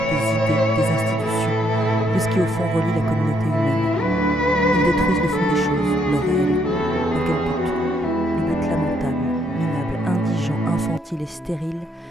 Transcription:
Already playing: A2 E3 E4 C#5
0.32 E3 E4
0.77 E3 E4
1.22 A2 E3 E4 A4
1.65 E3 E4
2.09 E3 E4
2.53 A2 E3 E4
3.00 E3 E4
3.50 E3 E4
3.99 D2 F#3 D4 B4
4.45 F#3 D4
4.88 F#3 D4
5.32 D2 F#3 D4 A4
5.77 F#3 D4 G#4
6.22 F#3 D4 F#4
6.66 E2 E3 C#4 A4
7.11 E3 C#4 G#4
7.57 E3 C#4 F#4
8.03 E2 E3 G#3 E4
8.49 E3 G#3 D4
8.97 E3 G#3 B3
9.46 A2 E3 A3 C#4
9.95 E3 A3
10.44 E3 A3
10.94 A2

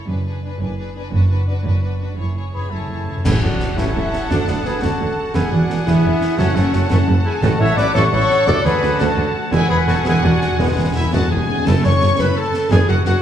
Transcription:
0.07 F#1 F#2 D4 G#4 B4
0.26 D4 G#4 B4
0.42 B3 D4 G#4 B4
0.59 F#1 F#2 D4 G#4 B4
0.77 D4 G#4 B4
0.93 B3 D4 G#4
0.97 B4
1.12 F#1 F#2 D4 F#4 B4
1.29 D4 F#4 B4
1.46 B3 D4 F#4 B4
1.64 F#1 F#2 D4 F#4 B4
1.82 D4 F#4 B4
2.00 B3 D4 F#4 B4
2.17 F#1 F#2 E4 G#4 C#5
2.26 F#2
2.33 F#2 E4 G#4 C#5
2.49 F#2 G#4
2.53 F#2 C#4 E4 G#4 B4 C#5 B5
2.63 F#2
2.70 F#1 F#2 E4 G#4 A4 C#5 A5
2.79 F#2
2.87 F#2 E4 G#4
2.91 F#2 C#5
3.02 F#2
3.07 F#2 C#4 E4 G#4 C#5
3.17 F#2
3.25 A1 A2 C#4 E4 G#4 A4 F#5 G#5 A5, concert bass drum, snare, crash
3.42 A1 A2 F#3 D4 F#4 F#5
3.60 A1 A2 A3, snare
3.77 A1 A2 C#4 E4 E5, concert bass drum, snare
3.95 A1 A2 F#3
4.13 snare
4.29 D2 D4 F#4 F#5, concert bass drum, snare
4.47 D2 F#3 B3 D4 D5, snare
4.64 D2 A3 G#4 B4 B5, snare
4.82 D2 D4 F#4 A4 A5, concert bass drum, snare
5.00 D2 F#3
5.34 E1 E2 B3 E4 G#4 F#5 G#5, concert bass drum, snare, crash
5.51 E1 E2 F#3 D4 F#4 F#5
5.69 E1 E2 G#3, snare
5.86 E1 E2 B3 E4 E5, concert bass drum, snare
6.04 E1 E2 F#3
6.21 snare
6.38 F#1 F#2 A3 C#4 F#4 F#5 A5, concert bass drum, snare
6.54 F#1 F#2 C#3 A3 C#4 C#5, snare
6.73 F#1 F#2 F#3, snare
6.89 F#1 F#2 A3 C#4 C#5, concert bass drum, snare
7.08 F#1 F#2 C#3
7.25 E4 G#4 G#5
7.41 A1 A2 A3 E4 F#4 A4 F#5 A5, concert bass drum, snare, crash
7.60 A1 A2 E3 C#5 E5 E6
7.77 A1 A2 F#3 B4 D5 D6, snare
7.95 A1 A2 A3 A4 C#5 C#6, concert bass drum, snare
8.12 A1 A2 E3 A4 C#5 C#6
8.30 snare
8.46 D2 A3 F#4 A4 D5 A5 D6, concert bass drum, snare
8.63 D2 D3 G#4 B4 B5, snare
8.82 D2 F#3, snare
8.99 D2 A3 F#4 A4 A5, concert bass drum, snare
9.17 D2 D3
9.51 E1 E2 G#3 E4 F#4 G#4 F#5 G#5, concert bass drum, snare, crash
9.60 E2
9.67 E1 E2 E3 G#4 B4 B5
9.75 E2
9.82 E2
9.87 E1 E2 F#3 F#4 A4 A5, snare
9.97 E2
10.04 E1 E2 G#3 E4 G#4 G#5, concert bass drum, snare
10.13 E2
10.20 E1 E2 E3 D4 F#4 F#5
10.27 E2
10.36 E2
10.41 E2, snare
10.51 E2
10.58 E1 E2 G#3 B3 B4, concert bass drum, snare
10.67 E2
10.75 E1 E2 E3
10.83 E2
10.90 E2
10.94 E1 E2 F#3 E4 E5
11.05 E2
11.12 E1 E2 G#3 F#4 F#5 A5, concert bass drum, snare
11.20 E2
11.28 E1 E2 E3 G#4 G#5
11.32 E2 G#4 G#5
11.43 E2
11.50 E2 F#5
11.59 E2
11.65 F#1 F#2 A3 E4 A4 A5, concert bass drum, snare, crash
11.84 F#1 F#2 G#3 D4 C#5 C#6, snare
12.01 F#1 F#2 A3 E4, snare
12.19 F#1 F#2 A3 E4 B4 B5, concert bass drum, snare
12.37 A4 A5
12.54 snare
12.70 F#1 F#2 B3 D4 G#4 G#5, concert bass drum, snare
12.88 F#1 F#2 A3 C#4 F#4 F#5
13.05 F#1 F#2 B3 D4 F#4 F#5, snare

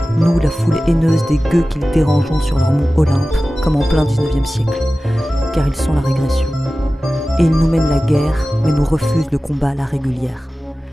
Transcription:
0.08 A2
0.21 C4 E4 G4 A4 C5 D5
0.33 A1
0.46 C5
0.58 A2
0.70 C4 E4 G4 A4 C5 E5
0.83 E1
1.07 A2 C4 E4 G4 A4 B4 C5
1.32 A1
1.45 C4 E4 G4 A4 C5
1.57 D1
1.82 G1 B3 D4 F4 G4 B4
1.94 G1
2.07 G2 B4
2.19 B3 D4 F4 G4 B4
2.32 G1 B4
2.56 G2 E5
2.69 B3 D4 F4 G4 B4
2.81 D2
3.06 G2 B3 D4 F4 G4 B4 D5
3.31 G1 A4
3.43 B3 D4 F4 G4 B4
3.56 E1 B4
3.80 A1 C4 E4 F4 A4 C5
3.93 A1
4.05 A2
4.17 C4 E4 F4 A4 C5
4.30 A1
4.42 A4
4.55 A2
4.67 C4 E4 F4 A4 C5
4.79 C2 C5
5.04 A2 C4 E4 F4 A4 C5
5.17 D5
5.29 A1 E5
5.41 C4 E4 F4 A4 C5
5.54 G1
5.78 C2 C4 D4 E4 G4 C5
5.91 C2
6.03 C3 C5
6.16 C4 D4 E4 G4 B4
6.28 C2 C5
6.53 C3 E5
6.65 C4 D4 E4 G4 C5
6.78 G1
7.02 C3 C4 D4 E4 G4 C5 D5
7.27 C2 E5
7.40 C4 D4 E4 G4 C5
7.52 E1 D5
7.77 A1 C4 E4 G4 A4 C5 E5
7.90 A1
8.02 A2
8.14 C4 E4 G4 A4 C5 D5
8.27 A1
8.39 C5
8.52 A2
8.64 C4 E4 G4 A4 C5 E5
8.76 E1
9.01 A2 C4 E4 G4 A4 C5

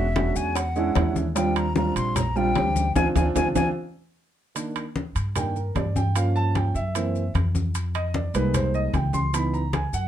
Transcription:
Already playing: E1 E5
0.16 G#3 C#4 D4 F#4, high bongo, high conga, high timbale, maracas
0.35 E2 G#5, high bongo, high conga, maracas
0.55 F#5, high bongo, high conga, high timbale, maracas
0.76 G#3 C#4 D4 E4, high bongo, high conga, maracas
0.95 D#2 G#3 C#4 D4 E4, high bongo, low bongo, high conga, high timbale, low timbale, maracas
1.16 high conga, maracas
1.35 G3 C4 D4 F4 G5, high bongo, high timbale, maracas
1.55 A#5, high bongo, high conga, high timbale, maracas
1.76 G3 C4 D4 F4 A#5, high bongo, high conga, maracas
1.96 A#1 C6, high timbale, maracas
2.16 A#5, high bongo, high conga, low conga, high timbale, maracas
2.36 G3 C4 D4 F4 G5, high bongo, high conga, maracas
2.55 D2 G3 C4 D4 G4, high bongo, low bongo, high conga, high timbale, low timbale, maracas
2.76 high bongo, high conga, maracas
2.95 D2 C4 D4 F4 G#5, low bongo, high conga, high timbale, maracas
3.15 D2 C4 D4 F4 G#5, low bongo, high conga, high timbale, maracas
3.35 D2 C4 D4 F4 G#5, low bongo, high conga, high timbale, maracas
3.55 D2 C4 D4 F4 G#5, low bongo, high conga, high timbale, maracas
4.55 D#3 A#3 D4, high conga, high timbale, maracas
4.76 high conga, high timbale, maracas
4.96 high conga, maracas
5.15 G2, high timbale, maracas
5.35 D#3 A#3 D4 G5, high conga, low conga, high timbale, maracas
5.56 A#4, high conga, maracas
5.75 G2 D5, high conga, high timbale, low timbale, maracas
5.96 G5, high conga, maracas
6.15 F3 A#3 C#4 F5, high conga, high timbale, maracas
6.36 A5, high conga, maracas
6.55 G5, high conga, high timbale, maracas
6.74 F#2 E5, high conga, maracas
6.95 E3 A#3 C4, high conga, high timbale, maracas
7.15 high conga, maracas
7.34 F2, high conga, high timbale, maracas
7.55 high conga, maracas
7.75 high conga, high timbale, maracas
7.94 D#5, high conga, high timbale, maracas
8.14 D5, high conga, maracas
8.34 C2 G3 G#3 A#3 D#4 B4, high timbale, maracas
8.54 C5, high conga, low conga, high timbale, maracas
8.74 D#5, high conga, maracas
8.93 C#2 G5, high conga, high timbale, maracas
9.13 C6, high conga, maracas
9.33 E3 B3 D#4 B5, high conga, high timbale, maracas
9.53 A#5, high conga, maracas
9.73 G#5, high conga, high timbale, maracas
9.93 F#2 F#5, high conga, maracas

